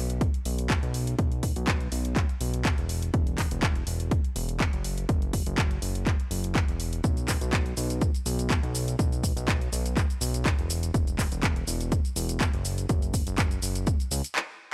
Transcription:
Already playing: B1
0.10 closed hi-hat
0.21 kick, closed hi-hat
0.34 closed hi-hat
0.45 B1, open hi-hat
0.58 closed hi-hat
0.70 kick, clap, closed hi-hat
0.83 B1, closed hi-hat
0.94 open hi-hat
1.07 closed hi-hat
1.19 kick, closed hi-hat
1.32 closed hi-hat
1.43 kick, open hi-hat
1.56 B1, closed hi-hat
1.67 kick, clap, closed hi-hat
1.80 closed hi-hat
1.92 B1, open hi-hat
2.05 closed hi-hat
2.16 kick, clap, closed hi-hat
2.29 closed hi-hat
2.41 B1, open hi-hat
2.54 closed hi-hat
2.65 kick, clap, closed hi-hat
2.78 E1, closed hi-hat
2.89 open hi-hat
3.02 closed hi-hat
3.14 E1, kick, closed hi-hat
3.27 closed hi-hat
3.38 kick, clap, open hi-hat
3.51 E1, closed hi-hat
3.63 kick, clap, closed hi-hat
3.76 closed hi-hat
3.87 E1, open hi-hat
4.00 closed hi-hat
4.11 kick, closed hi-hat
4.24 closed hi-hat
4.36 E1, open hi-hat
4.49 closed hi-hat
4.60 kick, clap, closed hi-hat
4.73 F#1, closed hi-hat
4.84 open hi-hat
4.98 closed hi-hat
5.09 F#1, kick, closed hi-hat
5.22 closed hi-hat
5.33 kick, open hi-hat
5.46 F#1, closed hi-hat
5.58 kick, clap, closed hi-hat
5.71 closed hi-hat
5.82 F#1, open hi-hat
5.95 closed hi-hat
6.06 kick, clap, closed hi-hat
6.20 closed hi-hat
6.31 F#1, open hi-hat
6.44 closed hi-hat
6.55 kick, clap, closed hi-hat
6.68 E1, closed hi-hat
6.80 open hi-hat
6.93 closed hi-hat
7.04 B1, kick, closed hi-hat, shaker
7.17 closed hi-hat, shaker
7.28 kick, clap, open hi-hat, shaker
7.41 B1, closed hi-hat, shaker
7.53 kick, clap, closed hi-hat, shaker
7.66 closed hi-hat
7.77 B1, open hi-hat, shaker
7.90 closed hi-hat, shaker
8.01 kick, closed hi-hat, shaker
8.15 closed hi-hat, shaker
8.26 B1, open hi-hat, shaker
8.39 closed hi-hat, shaker
8.50 kick, clap, closed hi-hat, shaker
8.63 B1, closed hi-hat
8.75 open hi-hat, shaker
8.88 closed hi-hat, shaker
8.99 B1, kick, closed hi-hat, shaker
9.12 closed hi-hat, shaker
9.23 kick, open hi-hat, shaker
9.37 B1, closed hi-hat, shaker
9.48 kick, clap, closed hi-hat, shaker
9.61 closed hi-hat
9.72 B1, open hi-hat, shaker
9.86 closed hi-hat, shaker
9.97 kick, clap, closed hi-hat, shaker
10.10 closed hi-hat, shaker
10.21 B1, open hi-hat, shaker
10.34 closed hi-hat, shaker
10.46 kick, clap, closed hi-hat, shaker
10.59 E1, closed hi-hat
10.70 open hi-hat, shaker
10.83 closed hi-hat, shaker
10.94 E1, kick, closed hi-hat, shaker
11.07 closed hi-hat, shaker
11.19 kick, clap, open hi-hat, shaker
11.32 E1, closed hi-hat, shaker
11.43 kick, clap, closed hi-hat, shaker
11.56 closed hi-hat
11.67 E1, open hi-hat, shaker
11.81 closed hi-hat, shaker
11.92 kick, closed hi-hat, shaker
12.05 closed hi-hat, shaker
12.16 E1, open hi-hat, shaker
12.29 closed hi-hat, shaker
12.40 kick, clap, closed hi-hat, shaker
12.53 F#1, closed hi-hat
12.65 open hi-hat, shaker
12.78 closed hi-hat, shaker
12.89 F#1, kick, closed hi-hat, shaker
13.02 closed hi-hat, shaker
13.14 kick, open hi-hat, shaker
13.27 F#1, closed hi-hat, shaker
13.38 kick, clap, closed hi-hat, shaker
13.51 closed hi-hat, shaker
13.62 F#1, open hi-hat, shaker
13.75 closed hi-hat, shaker
13.87 kick, closed hi-hat, shaker
14.00 closed hi-hat, shaker
14.11 C#2, open hi-hat, shaker
14.24 closed hi-hat, shaker
14.36 clap

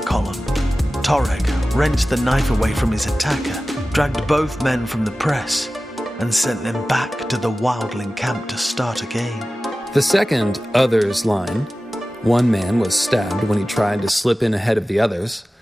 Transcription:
Already playing: A#3 D4 F4 G4 C5 F5
0.02 closed hi-hat, cabasa
0.11 A#1 D#4, kick, cabasa
0.25 closed hi-hat, cabasa
0.34 G#4, open hi-hat, cabasa
0.41 C#5
0.48 F1 C#4 F4 G#4 C5, closed hi-hat, cabasa
0.56 cross-stick, snare, cabasa
0.71 closed hi-hat, cabasa
0.79 C#2, kick, open hi-hat, cabasa
0.94 C#4 F4 G#4 C5, closed hi-hat, cabasa
1.02 cabasa
1.17 A#1, cabasa
1.25 kick, open hi-hat, cabasa
1.40 A#1, closed hi-hat, cabasa
1.48 snare, cabasa
1.63 cross-stick, closed hi-hat
1.71 open hi-hat, cabasa
1.86 closed hi-hat, cabasa
1.94 A#1, kick, cabasa
2.09 closed hi-hat, cabasa
2.17 open hi-hat, cabasa
2.31 F1 C#4 F4 G#4 C5, closed hi-hat, cabasa
2.40 cross-stick, snare, cabasa
2.54 closed hi-hat, cabasa
2.62 C#2, open hi-hat, cabasa
2.77 C#4 F4 G#4 C5, kick, closed hi-hat, cabasa
2.85 cabasa
3.00 cross-stick, cabasa
3.08 C#4 F4 G#4 C5, kick, open hi-hat, cabasa
3.23 closed hi-hat, cabasa
3.31 snare, cabasa
3.46 snare, closed hi-hat, cabasa
3.54 open hi-hat, cabasa
3.69 snare, closed hi-hat, cabasa
3.77 A#3 D4 F4 D5, impact
3.90 G4, closed hi-hat
4.15 A#3 D4 F4 A4 D5, closed hi-hat
4.20 C5, cross-stick
4.38 closed hi-hat
4.60 A#3 D4 F4 A4, closed hi-hat
4.68 D5
5.06 closed hi-hat
5.29 cross-stick, closed hi-hat
5.52 closed hi-hat
5.75 D5, closed hi-hat
5.98 A#3 D4 F4 A4, closed hi-hat
6.06 D5, cross-stick
6.21 closed hi-hat
6.43 A#3 D4 F4 A4 F5, closed hi-hat
6.66 cross-stick
6.75 A#3 D4 F4 A4 D5
6.89 closed hi-hat
7.12 D5, cross-stick, closed hi-hat
7.20 A#3 D4 F4 A4
7.35 closed hi-hat
7.43 A#3 F5
7.58 closed hi-hat
7.65 D#4
7.81 C#4 F4 G#4 C5 F5, closed hi-hat
7.89 cross-stick
8.01 G#4, closed hi-hat
8.16 C#5
8.27 C#4 F4 G#4 C5, closed hi-hat
8.35 F5
8.73 closed hi-hat
8.95 cross-stick, closed hi-hat
9.18 closed hi-hat
9.41 F5, closed hi-hat
9.64 C#4 F4 G#4 C5, closed hi-hat
9.72 G5, cross-stick
9.87 closed hi-hat
10.10 C#4 F4 G#4 C5 F5, closed hi-hat
10.33 cross-stick
10.41 C#4 F4 G#4 C5 D#5
10.56 closed hi-hat
10.79 C5, cross-stick, closed hi-hat
11.01 closed hi-hat
11.10 A#3 D4 F4 D5
11.24 closed hi-hat
11.29 G4
11.47 A#3 D4 F4 A4 D5, closed hi-hat
11.55 cross-stick
11.64 C5
11.70 closed hi-hat
11.88 F5
11.93 A#3 D4 F4 A4, closed hi-hat
12.01 D5
12.39 closed hi-hat
12.62 cross-stick, closed hi-hat
12.85 closed hi-hat
13.08 D5, closed hi-hat
13.31 A#3 D4 F4 A4, closed hi-hat
13.38 D5, cross-stick
13.53 closed hi-hat
13.76 A#3 D4 F4 A4 F5, closed hi-hat
13.99 cross-stick

